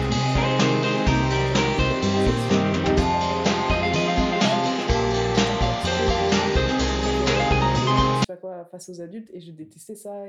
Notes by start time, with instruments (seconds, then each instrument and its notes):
Already playing: picked electric bass C2, overdriven electric guitar C3 G#3, steel-string acoustic guitar D#3 G#3 C4 G#4, clean electric guitar G#4
0.11 picked electric bass C3, overdriven electric guitar G#4, ride
0.23 steel-string acoustic guitar G#3 C4 G#4
0.35 steel-string acoustic guitar D#3 G#3 C4 G#4, clean electric guitar D#4 C5, kick, ride
0.47 steel-string acoustic guitar G#3 C4 G#4
0.58 steel-string acoustic guitar C3 D#3 G#3 C4 G#4, clean electric guitar D#4 C5, snare, ride
0.82 steel-string acoustic guitar D#3 G#3 C4 G#4, clean electric guitar D#4 C5, ride
0.94 steel-string acoustic guitar G#3 C4 G#4
1.06 picked electric bass C2, steel-string acoustic guitar C3 D#3 C4 D#4 G4, clean electric guitar G4 A#4, kick, ride
1.30 overdriven electric guitar G3, clean electric guitar G4 A#4, ride
1.54 steel-string acoustic guitar C3 D#3 C4 D#4 G4, clean electric guitar G4 A#4, snare, ride
1.76 picked electric bass C2, steel-string acoustic guitar D#3 C4 D#4 G4, clean electric guitar C5, kick, ride
2.02 picked electric bass G2, overdriven electric guitar G4, ride
2.14 steel-string acoustic guitar C4 D#4 G4
2.26 picked electric bass A#2, steel-string acoustic guitar D#3 C4 D#4 G4, kick, ride
2.49 picked electric bass G2, steel-string acoustic guitar C3 D#3 C4 D#4 G4, snare
2.71 picked electric bass F2, steel-string acoustic guitar D#3 C4 D#4 G4, overdriven electric guitar G3, mid tom
2.84 steel-string acoustic guitar C4 D#4 G4, floor tom
2.96 steel-string acoustic guitar F2 C3 F3 G#3 C4 F4, picked electric bass F2, tonewheel organ G#4 F5 C6, kick, ride, tambourine
3.21 overdriven electric guitar G#3, ride, tambourine
3.44 steel-string acoustic guitar F2 C3 F3 G#3 C4 F4, snare, ride, tambourine
3.68 picked electric bass F2, steel-string acoustic guitar F3 G#3 C4, clean electric guitar D#5, kick, ride, tambourine
3.73 steel-string acoustic guitar F4
3.83 clean electric guitar F5
3.93 picked electric bass F3, overdriven electric guitar F4, clean electric guitar D#5, ride
4.05 steel-string acoustic guitar F3 G#3 C4 F4, clean electric guitar F5
4.14 steel-string acoustic guitar F3 G#3 C4 F4, kick, ride, tambourine
4.21 clean electric guitar D#5
4.28 steel-string acoustic guitar F3 G#3 C4 F4
4.32 clean electric guitar F5
4.40 steel-string acoustic guitar F2 C3 F3 G#3 C4 F4, snare, ride, tambourine
4.45 clean electric guitar F5
4.63 steel-string acoustic guitar F3 G#3 C4, ride, tambourine
4.67 steel-string acoustic guitar F4
4.76 steel-string acoustic guitar F3 G#3 C4 F4, snare
4.87 picked electric bass A#1, steel-string acoustic guitar A#2 F3 A#3 D4 G4, tonewheel organ A#4 G5 D6, kick, ride, tambourine
5.10 overdriven electric guitar G3, ride, tambourine
5.35 steel-string acoustic guitar A#2 F3 A#3 D4 G4, overdriven electric guitar F4, snare, ride, tambourine
5.59 picked electric bass A#1, steel-string acoustic guitar F3, overdriven electric guitar D4, clean electric guitar F5, kick, ride, tambourine
5.64 steel-string acoustic guitar A#3 D4 G4
5.82 picked electric bass F2, overdriven electric guitar F4, ride
5.87 clean electric guitar C5
5.97 steel-string acoustic guitar A#3 D4 G4
6.06 steel-string acoustic guitar F3 A#3 D4, clean electric guitar F5, kick, ride, tambourine
6.10 steel-string acoustic guitar G4
6.18 steel-string acoustic guitar A#3 D4 G4
6.29 steel-string acoustic guitar A#2 F3 A#3 D4 G4, overdriven electric guitar D3, snare, ride, tambourine
6.34 clean electric guitar A#4
6.42 steel-string acoustic guitar A#3 D4 G4
6.53 picked electric bass C2, overdriven electric guitar C3, steel-string acoustic guitar D#3 G#3 C4, tonewheel organ C5 G#5 D#6, clean electric guitar C5, kick, ride, tambourine
6.57 steel-string acoustic guitar G#4
6.67 steel-string acoustic guitar G#3 C4 G#4, snare
6.78 picked electric bass C2, steel-string acoustic guitar C3 D#3 G#3 C4 G#4, ride, tambourine
7.03 overdriven electric guitar G#3, ride
7.26 steel-string acoustic guitar C3 D#3 G#3 C4 G#4, clean electric guitar C5, snare, ride, tambourine
7.40 clean electric guitar F5
7.49 picked electric bass C2, steel-string acoustic guitar D#3 G#3 C4 G#4, clean electric guitar G#5, kick, ride, tambourine
7.62 clean electric guitar A#5
7.75 picked electric bass C3, overdriven electric guitar G#4, ride
7.87 steel-string acoustic guitar G#3 C4 G#4, clean electric guitar C6
7.97 steel-string acoustic guitar D#3 G#3 C4 G#4, clean electric guitar C6, kick, ride, tambourine